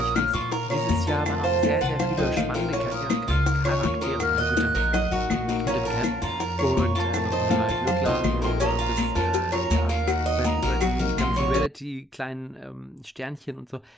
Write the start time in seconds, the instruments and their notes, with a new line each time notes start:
Already playing: upright bass A#1, steel-string acoustic guitar F3 A#3 C#4 F4, cuban tres A#4, flute D#6
0.15 steel-string acoustic guitar F3 A#3 C#4 F4, flute F6, high bongo, high conga, short guiro, claves, maracas
0.33 upright bass A#2, cuban tres F4, flute C#6, high bongo, short guiro, maracas
0.51 cuban tres A#4, flute A#5, muted steel-string acoustic guitar stroke, high bongo, high conga, long guiro, maracas
0.70 steel-string acoustic guitar A#3 C#4 F4, cuban tres C#5, flute A#5, high conga, claves, maracas
0.88 upright bass F2, steel-string acoustic guitar F3 A#3 C#4 F4, high bongo, low bongo, high conga, short guiro, maracas
1.07 steel-string acoustic guitar A#3 C#4 F4, cuban tres F4, flute A5, high bongo, high conga, short guiro, maracas
1.25 steel-string acoustic guitar C3 D#3 A3 C4 F4, high bongo, high conga, long guiro, claves, maracas
1.44 cuban tres C5, nylon-string guitar F5, high bongo, high conga, maracas
1.62 steel-string acoustic guitar D#3 A3 C4 F4, high bongo, high conga, short guiro, maracas
1.81 upright bass C2, cuban tres F4, nylon-string guitar F#5, high bongo, short guiro, maracas
1.99 cuban tres C5, nylon-string guitar F5, muted steel-string acoustic guitar stroke, high bongo, high conga, low conga, long guiro, claves, maracas
2.17 upright bass C2, steel-string acoustic guitar D#3 A3 C4 F4, cuban tres D#4, nylon-string guitar D#5, high conga, low conga, maracas
2.36 upright bass A#1, steel-string acoustic guitar D#3 A3 C4 F4, nylon-string guitar F5, high bongo, low bongo, high conga, short guiro, claves, maracas
2.54 steel-string acoustic guitar D#3 A3 C4 F4, cuban tres A#4, high bongo, short guiro, maracas
2.73 steel-string acoustic guitar F3 A#3 C#4 F4, cuban tres C#4, flute C#6, high bongo, high conga, long guiro, maracas
2.91 cuban tres A#4, flute D#6, high bongo, high conga, maracas
3.09 steel-string acoustic guitar F3 A#3 C#4 F4, high bongo, high conga, short guiro, claves, maracas
3.28 upright bass C#2, cuban tres F4, flute F6, high bongo, high conga, short guiro, maracas
3.46 cuban tres A#4, muted steel-string acoustic guitar stroke, high bongo, high conga, long guiro, maracas
3.65 steel-string acoustic guitar A#3 C#4 F4, cuban tres C#5, flute C#6, high conga, claves, maracas
3.82 upright bass D#2, steel-string acoustic guitar F3 A#3 C#4 F4, high bongo, low bongo, high conga, short guiro, maracas
4.01 steel-string acoustic guitar A#3 C#4 F4, cuban tres A#4, flute D#6, high bongo, high conga, short guiro, maracas
4.20 steel-string acoustic guitar D#3 A#3 D#4 F#4, flute F6, high bongo, high conga, long guiro, claves, maracas
4.38 cuban tres D#5, flute F#6, high bongo, high conga, maracas
4.56 steel-string acoustic guitar D#3 A#3 D#4 F#4, high bongo, high conga, short guiro, maracas
4.74 upright bass A#1, cuban tres A#4, nylon-string guitar D#5, high bongo, short guiro, maracas
4.93 cuban tres D#5, nylon-string guitar F#5, muted steel-string acoustic guitar stroke, high bongo, high conga, low conga, long guiro, claves, maracas
5.11 upright bass A1, steel-string acoustic guitar A#3 D#4 F#4, cuban tres F#4, nylon-string guitar F5, high conga, low conga, maracas
5.30 upright bass A#1, steel-string acoustic guitar D#3 A#3 D#4 F#4, nylon-string guitar D#5, high bongo, low bongo, high conga, short guiro, claves, maracas
5.48 steel-string acoustic guitar A#3 D#4 F#4, cuban tres A#4, high bongo, high conga, short guiro, maracas
5.66 steel-string acoustic guitar F3 A#3 C#4 F4, cuban tres C#4, flute A#5, high bongo, long guiro, maracas
5.85 cuban tres A#4, flute A5, high bongo, high conga, maracas
6.03 steel-string acoustic guitar F3 A#3 C#4 F4, high bongo, high conga, short guiro, claves, maracas
6.22 upright bass F2, cuban tres F4, flute A#5, high bongo, short guiro, maracas
6.40 cuban tres A#4, muted steel-string acoustic guitar stroke, high bongo, high conga, long guiro, maracas
6.59 steel-string acoustic guitar A#3 C#4 F4, cuban tres C#5, high conga, claves, maracas
6.77 upright bass F2, steel-string acoustic guitar F3 A#3 C#4 F4, flute C#6, high bongo, low bongo, high conga, short guiro, maracas
6.95 steel-string acoustic guitar A#3 C#4 F4, cuban tres F4, flute A5, high bongo, high conga, short guiro, maracas
7.13 steel-string acoustic guitar C3 D#3 A3 C4 F4, high bongo, high conga, long guiro, claves, maracas
7.32 cuban tres C5, nylon-string guitar D#5, high bongo, high conga, maracas
7.50 steel-string acoustic guitar D#3 A3 C4 F4, nylon-string guitar F5, high bongo, high conga, short guiro, maracas
7.69 upright bass F2, cuban tres F4, high bongo, short guiro, maracas
7.87 cuban tres C5, nylon-string guitar F5, muted steel-string acoustic guitar stroke, high bongo, high conga, low conga, long guiro, claves, maracas
8.05 upright bass C2, steel-string acoustic guitar D#3 A3 C4 F4, cuban tres D#4, nylon-string guitar D#5, flute C6, high conga, maracas
8.23 upright bass A#1, steel-string acoustic guitar D#3 A3 F4, nylon-string guitar F5, high bongo, low bongo, high conga, short guiro, claves, maracas
8.42 steel-string acoustic guitar D#3 A3 C4 F4, cuban tres A#4, flute C6, high bongo, short guiro, maracas
8.60 steel-string acoustic guitar F3 A#3 C#4 F4, cuban tres C#4, flute A#5, cowbell, high conga, long guiro, maracas
8.79 cuban tres F4, high conga, maracas
8.97 cowbell, high conga, short guiro, claves, maracas
9.15 upright bass F2, steel-string acoustic guitar A#3 C#4 F4, cuban tres A#4, flute A5, high conga, short guiro, maracas
9.34 muted steel-string acoustic guitar stroke, cowbell, high conga, long guiro, maracas
9.52 steel-string acoustic guitar A#3 C#4 F4, cuban tres C#5, flute A#5, cowbell, high conga, claves, maracas
9.70 upright bass D#2, steel-string acoustic guitar F3 A#3 C#4 F4, cowbell, high conga, short guiro, maracas
9.89 cuban tres A#4, flute F5, cowbell, high conga, short guiro, maracas
10.07 steel-string acoustic guitar D#3 A#3 D#4 F#4, flute F#5, cowbell, high conga, long guiro, claves, maracas
10.26 cuban tres D#5, high conga, maracas
10.44 flute A#5, cowbell, high conga, short guiro, maracas
10.62 upright bass A#1, steel-string acoustic guitar A#3 D#4 F#4, cuban tres A#4, cowbell, short guiro, maracas
10.81 cuban tres F#4, muted steel-string acoustic guitar stroke, cowbell, high conga, low conga, long guiro, claves, maracas
10.99 steel-string acoustic guitar A#3 D#4 F#4, cuban tres A#4, high conga, low conga, maracas
11.17 upright bass A#1, steel-string acoustic guitar D#3 A#3 D#4 F#4, flute C6, cowbell, high conga, short guiro, claves, maracas
11.36 cuban tres C#5, flute C#6, short guiro, maracas
11.54 steel-string acoustic guitar F3 A#3 C#4 F4, cuban tres C#4, cowbell, high conga, long guiro, maracas